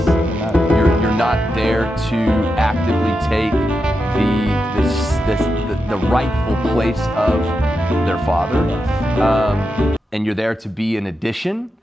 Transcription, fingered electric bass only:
0.08 E2
0.55 E2
0.71 E2
0.86 E2
1.33 A1
1.49 C2
1.96 A1
2.27 E2
2.58 D2
2.75 F2
3.22 D2
3.52 A1
3.84 G1
3.99 B1
4.46 G1
4.78 D2
5.09 E1
5.24 G#1
5.71 E1
6.03 B1
6.34 A1
6.50 C2
6.96 A1
7.27 E2
7.59 D2
7.75 F2
8.22 D2
8.54 A1
8.85 G1
9.00 B1
9.48 G1
9.79 D2

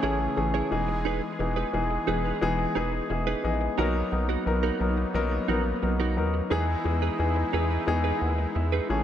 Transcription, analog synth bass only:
0.04 A1
0.38 A1
0.72 E1
1.40 E1
1.74 E1
2.08 E1
2.42 E1
2.76 E1
3.10 E1
3.44 A#1
3.79 B1
4.13 B1
4.46 B1
4.81 B1
5.15 B1
5.49 A#1
5.83 B1
6.17 D#2
6.51 E2
6.85 E2
7.20 E2
7.54 E2
7.88 E2
8.22 D#2
8.56 E2
8.90 A1

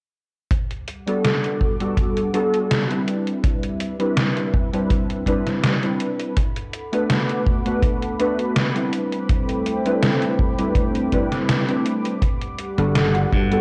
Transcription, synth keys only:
1.06 G3 B3 D4 F#4 A4
1.80 G3 B3 D4 F#4 A4
2.33 G3 B3 D4 F#4 A4
2.89 G3 C4 D4 E4 B4
3.99 G3 C4 D4 E4 B4
4.73 G3 C4 D4 E4 B4
5.26 G3 C4 D4 E4 B4
5.82 G3 C4 D4 E4 B4
6.92 A3 B3 D4 F#4 B4
7.65 A3 B3 D4 F#4 B4
8.19 A3 B3 D4 F#4 B4
8.74 G3 C4 D4 E4 B4
9.85 G3 C4 D4 E4 B4
10.58 G3 C4 D4 E4 B4
11.12 G3 C4 D4 E4 B4
11.68 G3 C4 D4 E4 B4
12.77 G3 B3 D4 F#4 A4
13.50 G3 B3 D4 F#4 A4

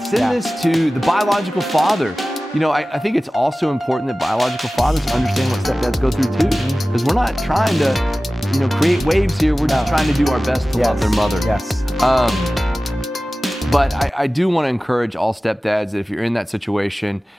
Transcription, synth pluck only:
0.45 F5
0.63 F5
1.03 G5
1.60 F5
1.78 F5
2.18 G5
2.76 F5
2.94 F5
3.34 F5
3.52 F5
3.63 F5
3.81 F5
3.91 F5
4.09 F5
4.20 F5
4.38 F5
4.49 F5
4.67 F5
5.07 F5
5.25 F5
5.65 G5
6.40 F5
6.51 F5
7.38 F5
7.96 D5
9.69 F5
9.86 F5
10.26 G5
11.02 A#5
11.13 A#5
11.42 C6
11.99 C6
12.18 C6
12.29 C6
13.15 C6

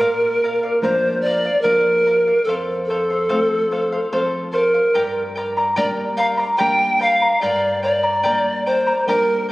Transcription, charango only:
0.00 A#4 D5 F5
0.43 A#4 D5 F5
0.63 D5 F5
0.83 A#4 D5 F5
1.25 A#4 D5 F5
1.45 D5 F5
1.64 A#4 D5 F5
2.06 A#4 D5 F5
2.27 D5 F5
2.47 A4 C5 F5
2.90 A4 C5 F5
3.10 C5 F5
3.29 A4 C5 F5
3.72 A4 C5 F5
3.92 C5 F5
4.12 A4 C5 F5
4.53 A4 C5 F5
4.74 C5 F5
4.94 G4 A#4 D5 G5 A#5
5.35 A#4 D5 G5 A#5
5.57 A#4 D5 A#5
5.76 G4 A#4 D5 G5 A#5
6.17 A#4 D5 G5 A#5
6.37 A#4 D5 A#5
6.58 G4 A#4 D5 G5 A#5
6.99 A#4 D5 G5 A#5
7.22 A#4 D5 A#5
7.41 G4 A#4 D5 G5 A#5
7.83 A#4 D5 G5 A#5
8.03 A#4 D5 A#5
8.23 G4 A#4 D5 G5 A#5
8.66 A#4 D5 G5 A#5
8.87 A#4 D5 A#5
9.08 G4 A#4 D5 G5 A#5

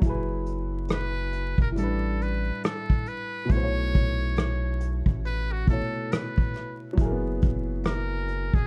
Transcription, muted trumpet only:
0.93 B4
1.62 A#4
1.79 A4
2.22 B4
2.65 A4
3.08 B4
3.52 C#5
5.26 B4
5.52 F#4
5.69 A4
6.12 B4
7.86 A#4
8.54 G#4

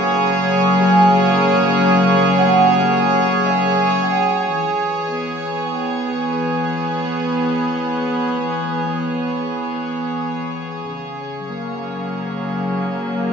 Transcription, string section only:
Already playing: C#3 F#3 A#3 G#4 C#5
4.54 E3
5.10 B3
10.90 C#3
11.37 F#3
11.51 A#3

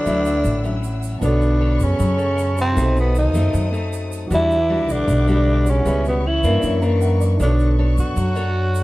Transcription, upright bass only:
0.06 D2
0.44 A1
1.21 B1
1.80 F#2
1.99 F#2
2.76 B1
3.34 F#2
3.53 F#2
4.31 E2
4.89 B1
5.08 B1
5.86 C#2
6.43 G2
6.62 F#2
7.40 B1
7.97 F#2
8.16 F#2

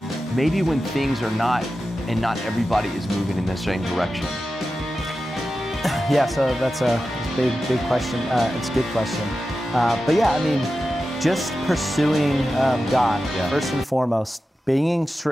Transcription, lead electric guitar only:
3.83 A#3 A#4
4.00 D4 D5
4.21 D#4 D#5
4.95 D#4 D#5
5.33 G4 G5
5.73 D#4 D#5
5.92 F4 F5
6.48 D#5
6.52 D#4
6.84 A#4
6.88 A#3
7.04 D5
7.08 D4
7.42 D#4 D#5
7.77 F5
7.81 F4
7.98 D4 D5
8.14 D#4 D#5
8.53 D4 D5
9.87 A#3 A#4
10.26 C4 C5
10.56 D#5
10.64 F4 F5
11.02 D4 D5
11.31 C4 C5
11.40 D#4 D#5
11.75 D4 D5
12.01 D4 D5
12.30 C4 C5
12.48 A#3 A#4
12.86 D4 D5
13.25 D#4 D#5
13.62 G4 G5

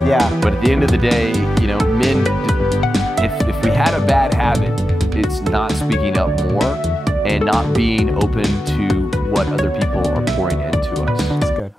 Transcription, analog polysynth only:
Already playing: C#5
0.20 B4
0.43 B4
1.80 A4
2.26 B4
2.49 B4
2.83 F#5
3.18 E5
3.40 D5
3.86 D5
5.24 F#4
5.46 A4
5.92 C#5
6.15 D5
6.61 E5
7.07 D5
7.41 A4
7.76 G4
7.99 F#4
8.90 F#4
9.13 B4
9.59 C#5
9.82 D5
10.27 E5
10.73 D5
11.08 B4
11.42 D5

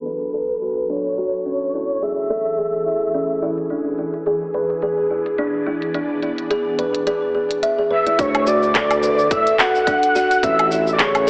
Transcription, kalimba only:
0.06 B4
0.34 A4
0.62 F#4
0.90 D4
1.18 F#4
1.46 C#4
1.74 E4
2.02 G#4
2.30 A4
2.58 G#4
2.86 E4
3.14 C#4
3.42 E4
3.70 D4
3.98 E4
4.27 G#4
4.54 B4
4.83 G#4
5.11 E4
5.39 D4
5.67 E4
5.95 D4
6.23 E4
6.51 G#4
6.79 B4
7.07 G#4
7.35 G#4
7.63 E5
7.79 G#4
7.91 B4
8.06 E4
8.19 D4
8.47 F#4
8.75 A4
9.03 B4
9.31 A4
9.59 F#4
9.87 D4
10.15 F#4
10.43 C#4
10.71 E4
10.99 G#4

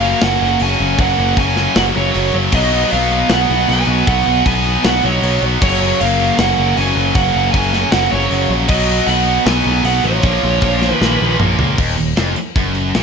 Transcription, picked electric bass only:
Already playing: F#1
0.22 F#1
0.41 F#1
0.60 F#1
0.80 F#1
0.99 F#1
1.18 F#1
1.77 F#1
1.96 F#1
2.16 F#1
2.34 F#1
2.53 B1
2.93 B1
3.30 B1
3.50 B1
3.69 B1
3.87 B1
4.07 B1
4.26 B1
4.46 B1
4.85 B1
5.04 B1
5.22 B1
5.42 B1
5.62 F#1
6.01 F#1
6.39 F#1
6.58 F#1
6.77 F#1
6.96 F#1
7.15 F#1
7.35 F#1
7.54 F#1
7.92 F#1
8.12 F#1
8.31 F#1
8.49 A#1
8.69 B1
9.07 B1
9.46 B1
9.65 B1
9.84 B1
10.04 A1
10.23 A#1
10.43 A#1
10.62 A#1
11.01 A#1
11.21 A#1
11.40 A#1
11.59 C#2
11.78 D#1
11.98 D#1
12.17 F1
12.37 muted picked electric bass stroke
12.56 F#1
12.95 A#1

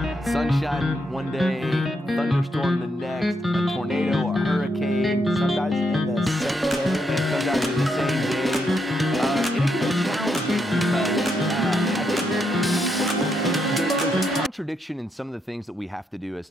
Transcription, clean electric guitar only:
0.04 D#4
0.26 A#3
0.49 C#3
0.72 D#3
0.81 D#3
1.40 F#3
1.62 D#3
1.72 D#3
1.85 D#4
2.08 A#3
2.31 C#3
2.54 D#3
2.63 F3
3.22 G#3
3.44 F3
3.54 F3
3.67 F4
3.90 C4
4.13 D#3
4.36 F3
4.45 F3
5.04 G#3
5.26 F3
5.36 F3
5.49 F4
5.72 C4
5.94 D#3
6.17 F3
6.27 D#3
6.85 F#3
7.08 D#3
7.18 D#3
7.31 D#4
7.53 A#3
7.76 C#3
7.99 D#3
8.08 D#3
8.67 F#3
8.90 D#3
8.99 D#3
9.13 D#4
9.35 A#3
9.58 C#3
9.81 D#3
9.90 F3
10.49 G#3
10.72 F3
10.81 F3
10.95 F4
11.17 C4
11.40 D#3
11.63 F3
11.72 F3
12.31 G#3
12.54 F3
12.63 F3
12.76 F4
12.99 C4
13.22 D#3
13.44 F3
13.54 D#3
14.13 F#3
14.36 D#3

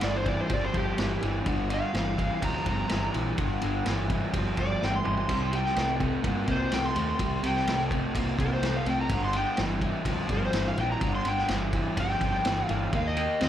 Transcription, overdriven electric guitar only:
0.03 G2 E3
0.25 G2 E3
0.50 G2 F3
0.73 G2 F3
0.97 G2 E3
1.22 G2 E3
1.46 G2 D3
1.69 G2 D3
1.94 G2 E3
2.18 G2 E3
2.42 G2 F3
2.65 G2 F3
2.89 G2 E3
3.13 G2 E3
3.38 G2 D3
3.61 G2 D3
3.85 G2 E3
4.10 G2 E3
4.34 G2 F3
4.58 G2 F3
4.81 G2 E3
5.05 G2 E3
5.30 C3 G3
5.53 C3 G3
5.76 C3 A3
6.01 C3 A3
6.24 C3 A#3
6.48 C3 A#3
6.72 C3 A3
6.95 C3 A3
7.20 C3 G3
7.43 C3 G3
7.68 C3 A3
7.92 C3 A3
8.15 C3 A#3
8.39 C3 A#3
8.62 C3 A3
8.87 C3 A3
9.11 G2 D3
9.36 G2 D3
9.59 G2 E3
9.83 G2 E3
10.07 G2 F3
10.31 G2 F3
10.54 G2 E3
10.79 G2 E3
11.03 G2 D3
11.26 G2 D3
11.51 G2 E3
11.75 G2 E3
11.98 G2 F3
12.23 G2 F3
12.46 G2 E3
12.69 G2 E3
12.94 D#3 A#3
13.17 D#3 A#3
13.41 D#3 C4

